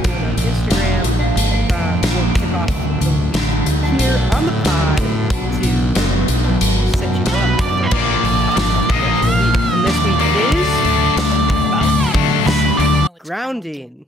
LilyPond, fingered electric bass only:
\new Staff \with { instrumentName = "Fingered electric bass" } { \clef bass \time 4/4 \key ais \phrygian \tempo 4 = 92 ais,,8 ais,,8 eis,,8 ais,,8 gis,,8 eis,8 ais,,8 eis,8 | d,8 d,8 a,,8 d,8 b,,8 a,8 d,8 a,8 | b,,8 b,,8 fis,,8 b,,8 gis,,8 fis,8 b,,8 fis,8 | ais,,8 ais,,8 gis,,8 ais,,8 ais,,4 dis,4 |
d,8 d,8 d,4 d,8 d8 d,8 d,8 | }